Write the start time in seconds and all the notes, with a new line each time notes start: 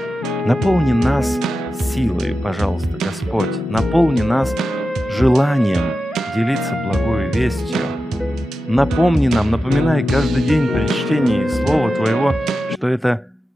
Already playing: C3 G#3 A#3 D#4 A#4
0.21 C3 F3 A#3 C#4 D#4 G#4
0.25 G#4, closed hi-hat
0.60 C#2 C#3 E3 F#3 B3 E4 G#4, kick, closed hi-hat
1.02 C#2, kick, closed hi-hat
1.41 F#3 B3 E4, snare, closed hi-hat
1.66 C#2
1.79 C#2, kick, closed hi-hat
2.20 closed hi-hat
2.59 E2, kick, closed hi-hat
2.84 kick
3.00 snare, closed hi-hat
3.22 kick
3.38 C#3 F#3 B3 E4 F#4, closed hi-hat
3.77 A#1 C3 F3 G#3 A#3 D#4 G#4 A#4, kick, closed hi-hat
4.17 C5, kick, closed hi-hat
4.42 C2
4.57 G#3 C#4 D#4, snare, closed hi-hat
4.95 C#2, kick, closed hi-hat
5.19 C#2, kick
5.34 C#5, closed hi-hat
5.75 G#3 C#4 D#4, kick, closed hi-hat
6.12 F5, closed hi-hat
6.17 snare
6.53 C3 F3 G#3 A#3 C#4 D#4 A#4, closed hi-hat
6.93 C#2 C#3 F#3 B3 E4 G#4 C#5, kick, closed hi-hat
7.33 C#2 A#4, kick, closed hi-hat
7.58 G#4, closed hi-hat
7.73 F#3 B3 E4, snare, closed hi-hat
7.97 C#2
8.12 C#2, kick, closed hi-hat
8.37 closed hi-hat
8.52 closed hi-hat
8.76 A#1
8.90 B1 F#3 B3 E4, kick, closed hi-hat
9.15 C#2, kick, closed hi-hat
9.31 D#2, snare, closed hi-hat
9.53 kick
9.69 G#1 C#3 F#3 B3 E4 F#4, closed hi-hat
10.07 A#1 C3 F3 G#3 A#3 D#4 G#4, kick, closed hi-hat, crash
10.48 A#4, kick, closed hi-hat
10.71 C2 C3 F3 A#3 D#4 G#4
10.88 G#3 C#4 D#4, snare, closed hi-hat
11.26 C#2 C5, closed hi-hat
11.52 C#2
11.67 kick, closed hi-hat
12.05 G#3 C#4 D#4 C#5, closed hi-hat
12.30 kick
12.47 snare, closed hi-hat
12.70 C3 F3 A#3 D#4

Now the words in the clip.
Наполни нас силой, пожалуйста, Господь. Наполни нас желанием делиться благой вестью. Напомни нам, напоминай каждый день при чтении Слова Твоего, что это